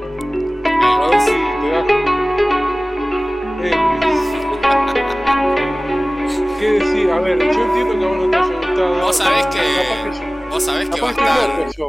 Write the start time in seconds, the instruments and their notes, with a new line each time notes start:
0.02 marimba D3
0.19 marimba D4
0.33 marimba F#4
0.64 marimba D4, oud E4
0.81 marimba F#4, oud F#4
1.12 marimba D4, oud G#4
1.26 marimba F#4, oud A4
1.56 marimba D4
1.73 marimba F#4
1.87 marimba D3, oud G#4
2.04 marimba D4, oud F#4
2.19 marimba F#4
2.38 oud G#4
2.50 marimba D4, oud F#4
2.67 marimba F#4
2.97 marimba D4
3.12 marimba F#4
3.42 marimba A3
3.58 marimba F#4
3.72 marimba E3, oud E4
3.90 marimba D4
4.02 oud D4, marimba F#4
4.34 marimba E4
4.51 marimba G#4
4.63 oud C#4
4.82 marimba E4
4.95 oud B3, marimba G#4
5.27 oud C#4, marimba E4
5.43 marimba F#4
5.56 marimba D3, oud D4
5.75 marimba D4
5.89 marimba F#4
6.20 marimba D4
6.37 marimba F#4
6.67 marimba D4
6.80 oud D4, marimba F#4
7.12 marimba A3
7.29 marimba F#4
7.40 marimba D4, oud E4
7.74 marimba F#4
7.91 marimba A3
8.23 marimba F#4
8.33 marimba D4, oud F#4
8.62 oud D4
8.67 marimba F#4
8.84 marimba D4
9.15 marimba E4
9.25 marimba D3, oud C#4
9.59 oud D4, marimba F#4
9.78 marimba D4
10.08 marimba E4
10.22 marimba D4
10.54 marimba F#4
10.71 marimba D4
11.02 marimba E4
11.15 oud C#4, marimba E4
11.46 marimba G#4
11.63 marimba B3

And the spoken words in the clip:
A ver si te das. Elvis. ¿Qué decir? A ver, yo entiendo que a vos no te haya gustado. Vos sabés que. vos sabés que va a estar.